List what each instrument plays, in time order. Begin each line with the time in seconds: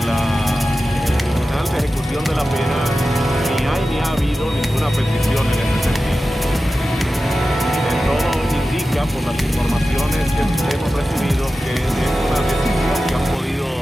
Already playing: upright bass F#1, string section F#3 C#4 G#5
0.01 shaker
0.18 shaker
0.47 shaker
0.60 shaker
0.77 shaker
1.05 upright bass C#2, harmonium C#3 F#3 B3 E4 A4, shaker
1.20 finger snap, shaker
1.36 kick, shaker
1.66 shaker
1.79 upright bass E1, string section E3 B3 F#4, kick, shaker
1.96 shaker
2.24 upright bass E1, harmonium C#3 F#3 B3 E4, finger snap, kick, shaker
2.28 harmonium G#4
2.39 shaker
2.56 shaker
2.86 shaker
2.98 shaker
3.16 shaker
3.45 shaker
3.57 upright bass E1, finger snap, shaker
3.75 shaker
3.87 harmonium C#3 F#3 B3 E4 G#4
4.05 shaker
4.17 upright bass A1, string section A3 E4 B4, kick, shaker
4.34 shaker
4.63 upright bass A1, finger snap, shaker
4.77 shaker
4.94 shaker
5.23 shaker
5.37 shaker
5.53 shaker
5.81 upright bass E1, harmonium C#3 F#3 B3 E4 A4, shaker
5.96 finger snap, shaker
6.12 kick, shaker
6.42 shaker
6.55 upright bass B1, string section B3 F#4, kick, shaker
6.72 shaker
6.99 upright bass B1, harmonium C#3 F#3 B3 E4, finger snap, kick, shaker
7.03 harmonium A4
7.14 shaker
7.31 shaker
7.60 shaker
7.73 shaker
7.90 shaker
8.03 upright bass F#1
8.20 shaker
8.33 upright bass F#1, finger snap, shaker
8.50 shaker
8.63 upright bass B1
8.79 shaker
8.92 upright bass F#1, string section F#3 C#4 G#5, kick, mid tom, shaker
9.09 shaker
9.39 upright bass F#1, finger snap, shaker
9.52 shaker
9.69 mid tom, shaker
9.99 shaker
10.12 shaker
10.28 shaker
10.41 mid tom
10.56 upright bass C#2, harmonium C#3 F#3 B3 E4 A4, shaker
10.71 finger snap, shaker
10.87 kick, shaker
11.17 mid tom, shaker
11.30 upright bass E1, string section E3 B3 F#4, kick, shaker
11.47 shaker
11.75 upright bass E1, harmonium C#3 F#3 B3 E4 G#4, finger snap, kick, shaker
11.90 mid tom, shaker
12.06 shaker
12.36 shaker
12.49 shaker
12.65 mid tom, shaker
12.95 shaker
13.08 upright bass E1, finger snap, shaker
13.25 shaker